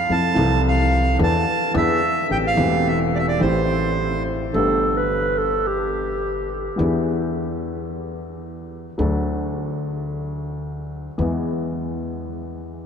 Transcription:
0.00 0.12 F5 medium
0.09 0.32 F2 soft
0.09 0.33 F2 medium
0.09 0.32 F3 soft
0.09 0.32 C4 soft
0.09 0.32 E4 soft
0.09 0.32 A4 soft
0.09 0.62 A5 medium
0.34 1.15 C2 medium
0.34 1.15 C3 medium
0.34 1.15 E3 medium
0.34 1.14 F3 medium
0.34 1.14 C4 medium
0.38 1.16 A4 medium
0.68 1.18 F5 medium
1.19 1.42 E2 medium
1.19 1.42 E3 medium
1.19 1.42 B3 medium
1.19 1.42 D4 medium
1.19 1.43 A4 medium
1.23 1.73 A5 medium
1.74 1.98 E2 medium
1.74 1.98 E3 medium
1.74 1.98 B3 medium
1.74 1.98 D4 medium
1.74 1.98 G#4 medium
1.74 2.27 E5 medium
2.30 2.53 A1 soft
2.30 2.53 A2 soft
2.30 2.53 E3 soft
2.30 2.53 A3 soft
2.30 2.53 C4 soft
2.30 2.53 G4 soft
2.30 2.38 G5 medium
2.47 2.88 F5 medium
2.55 3.37 E1 medium
2.55 3.37 E2 medium
2.55 3.36 E3 medium
2.55 3.36 A3 medium
2.55 3.37 C4 medium
2.59 3.38 G4 medium
2.88 2.99 E5 medium
3.15 3.18 D5 medium
3.15 3.26 E5 soft
3.28 3.41 D5 medium
3.39 4.49 A1 medium
3.39 4.50 A1 medium
3.39 4.50 A2 medium
3.39 4.48 E3 medium
3.39 4.49 A3 medium
3.39 4.50 C4 medium
3.39 4.23 C5 medium
3.43 4.51 G4 medium
4.53 6.67 G1 medium
4.53 6.68 G1 medium
4.53 6.68 G2 medium
4.53 6.66 D3 soft
4.53 6.67 A3 soft
4.53 6.68 B3 soft
4.53 6.68 G4 medium
4.53 4.98 A4 medium
4.96 5.39 B4 medium
5.38 5.68 A4 medium
5.67 6.78 G4 medium
6.77 8.88 E2 medium
6.77 8.89 E2 medium
6.77 8.88 E3 medium
6.77 8.88 B3 soft
6.77 8.89 D4 soft
6.77 8.89 G#4 medium
8.98 11.08 D2 medium
8.98 11.08 D3 medium
8.98 11.07 F#3 medium
8.98 11.07 A3 soft
8.98 11.08 D4 soft
8.98 11.09 A4 medium
11.18 12.86 E2 medium
11.18 12.86 E3 medium
11.18 12.86 G#3 soft
11.18 12.86 B3 soft
11.22 12.86 G#4 medium

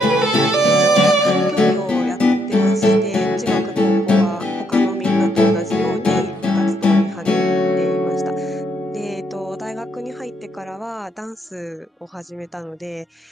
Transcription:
0.00 0.22 A2 medium
0.00 0.22 C#3 medium
0.00 0.22 E3 medium
0.00 0.22 A3 medium
0.00 0.23 C#4 medium
0.00 0.22 G4 medium
0.00 0.23 B4 medium
0.22 0.55 A4 medium
0.33 0.44 A2 medium
0.33 0.44 C#3 medium
0.33 0.44 E3 medium
0.33 0.44 A3 medium
0.33 0.44 C#4 medium
0.33 0.45 G4 medium
0.54 1.59 D5 loud
0.64 0.84 D3 medium
0.64 0.84 F#3 medium
0.64 0.84 A3 medium
0.64 0.84 C#4 medium
0.64 0.85 F#4 medium
0.96 1.06 D3 medium
0.96 1.07 F#3 medium
0.96 1.07 A3 medium
0.96 1.07 C#4 medium
0.96 1.07 F#4 loud
1.25 1.46 D3 medium
1.25 1.46 F#3 medium
1.25 1.46 A3 medium
1.25 1.46 C#4 medium
1.25 1.46 F#4 medium
1.57 1.68 D3 medium
1.57 1.68 F#3 medium
1.57 1.69 A3 medium
1.57 1.69 C#4 loud
1.57 1.69 F#4 medium
1.89 2.09 E3 medium
1.89 2.09 B3 medium
1.89 2.09 D4 medium
1.89 2.09 G4 medium
2.20 2.31 E3 medium
2.20 2.31 B3 medium
2.20 2.31 D4 medium
2.20 2.31 G4 medium
2.52 2.71 A2 medium
2.52 2.71 E3 medium
2.52 2.72 G3 medium
2.52 2.72 C#4 medium
2.52 2.72 E4 medium
2.52 2.72 A4 medium
2.82 2.93 A2 medium
2.82 2.93 E3 medium
2.82 2.94 G3 medium
2.82 2.94 C#4 medium
2.82 2.94 E4 medium
2.82 2.94 A4 medium
3.14 3.34 F#2 medium
3.14 3.34 C#3 medium
3.14 3.34 E3 medium
3.14 3.34 A3 medium
3.14 3.34 C#4 medium
3.14 3.34 F#4 medium
3.46 3.56 F#2 medium
3.46 3.57 C#3 medium
3.46 3.57 E3 medium
3.46 3.57 A3 medium
3.46 3.57 C#4 medium
3.46 3.57 F#4 medium
3.76 3.96 A2 medium
3.76 3.96 E3 medium
3.76 3.97 G3 medium
3.76 3.96 C#4 medium
3.76 3.97 E4 medium
3.76 3.97 A4 medium
4.08 4.19 A2 medium
4.08 4.19 E3 medium
4.08 4.19 G3 medium
4.08 4.20 C#4 medium
4.08 4.19 E4 medium
4.08 4.20 A4 medium
4.40 4.60 E3 medium
4.40 4.60 B3 medium
4.40 4.60 D4 medium
4.40 4.60 G4 medium
4.72 4.82 E3 medium
4.72 4.83 B3 medium
4.72 4.83 D4 medium
4.72 4.83 G4 medium
5.04 5.24 A2 medium
5.04 5.24 E3 medium
5.04 5.24 G3 medium
5.04 5.25 C#4 medium
5.04 5.24 E4 medium
5.04 5.25 A4 medium
5.36 5.48 A2 medium
5.36 5.48 E3 medium
5.36 5.48 G3 medium
5.36 5.48 C#4 medium
5.36 5.48 E4 medium
5.36 5.48 A4 medium
5.70 5.92 F#2 medium
5.70 5.92 C#3 medium
5.70 5.93 E3 medium
5.70 5.93 A3 medium
5.70 5.93 C#4 medium
5.70 5.93 F#4 medium
6.05 6.18 F#2 medium
6.05 6.18 C#3 medium
6.05 6.18 E3 medium
6.05 6.18 A3 medium
6.05 6.18 C#4 medium
6.05 6.18 F#4 medium
6.42 6.68 A2 medium
6.42 6.68 E3 medium
6.42 6.68 G3 medium
6.42 6.68 C#4 medium
6.42 6.68 E4 medium
6.42 6.68 A4 medium
6.82 6.97 A2 medium
6.82 6.97 E3 medium
6.82 6.97 G3 medium
6.82 6.98 C#4 medium
6.82 6.98 E4 medium
6.82 6.98 A4 medium
7.25 10.75 D3 medium
7.25 10.76 F#3 medium
7.25 10.77 A3 medium
7.25 10.77 C#4 medium
7.25 10.78 F#4 medium

